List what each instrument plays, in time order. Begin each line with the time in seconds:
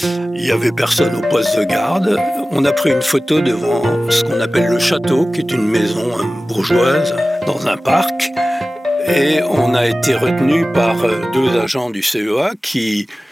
Already playing: kora A#2 G5
0.03 kora F3
0.51 kora A#2
0.98 kora F3 F5, balafon C5
1.22 kora C5, balafon D5
1.46 balafon D#5
1.69 kora C4, balafon F5
2.17 kora C4, balafon F5
2.65 kora C5, balafon D5
2.89 kora C4, balafon C5
3.36 kora F3 F5
3.63 balafon G#4
3.83 kora A#2 A5, balafon A#4
4.08 balafon A#4, kora F5
4.31 balafon C5
4.56 kora F3, balafon D5
5.04 kora F3
5.51 kora F5
5.75 kora F3
6.22 kora A#2 A5
6.70 kora F3 F5, balafon C5
6.76 balafon C5
6.82 balafon C5
6.94 kora C5, balafon D5
7.18 balafon D#5
7.42 kora C4
7.89 kora C4, balafon F5
8.37 kora C5, balafon F5
8.61 kora C4
8.85 balafon D5
9.07 kora F3 F5, balafon C5
9.33 balafon D#5
9.56 kora A#2, balafon F5
9.91 kora D#5
10.03 kora F5
10.16 kora G5
10.26 kora F3 F5
10.39 kora D#5
10.51 kora D5
10.63 kora C5
10.75 kora F3 A#4
10.87 kora C5
10.99 kora D5
11.11 kora C5
11.23 kora A#4
11.35 kora G#4
11.46 kora F3 G4
11.59 kora G#4